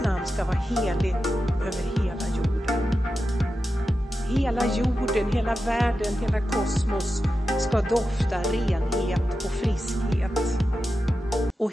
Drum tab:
HH |--o---o---o---o-|--o---o---oo--o-|--o---o---o---o-|--o---o---o---o-|
BD |o---o---o---o---|o---o---o---o---|o---o---o---o---|o---o---o---o---|

HH |--o---o---o---o-|--o---o---o---o-|
BD |o---o---o---o---|o---o---o---o---|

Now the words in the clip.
namn ska vara heligt över hela jorden. Hela jorden, hela världen, hela kosmos ska dofta renhet och friskhet. Och